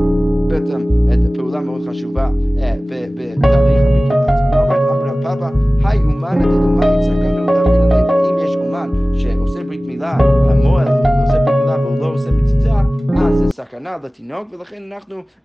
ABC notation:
X:1
M:4/4
L:1/16
Q:"Swing 16ths" 1/4=71
K:Bbm
V:1 name="Felt piano"
z16 | d3 e f e d6- d z3 | e3 d d e d6- d z3 | d3 e f e d6- d z3 |]
V:2 name="Tine electric piano"
[F,DEA]12- [F,DEA]2 z2 | [C,D,B,A]12- [C,D,B,A]2 [F,DEA]2- | [F,DEA]12- [F,DEA]2 z2 | [C,D,B,A]12- [C,D,B,A]2 [F,DEA]2 |]
V:3 name="Sub bass" clef=bass
E,,,3 z B,,,2 z4 F,,,3 z3 | B,,,3 z F,,,2 z4 A,,,3 z E,,,2- | E,,,3 z B,,,2 z4 F,,,3 z3 | B,,,3 z F,,,2 z4 A,,,3 z E,,,2 |]